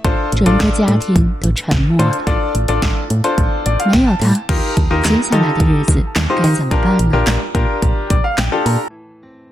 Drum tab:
CC |----------------|----------------|x---------------|----------------|
HH |x-xxx-xxx-xxx-xx|x-xxx-xxx-xxx-ox|x-x-x-x-x-x-x-o-|x-x-x-x-x-x-x-o-|
CP |----------------|----------------|----x-------x---|----x-------x---|
SD |----o-------o---|----o-------o---|----o-------o---|----o-------o---|
BD |o---o---o---o---|o---o---o---o---|o-o-----o-o-----|o-----o-o-o-----|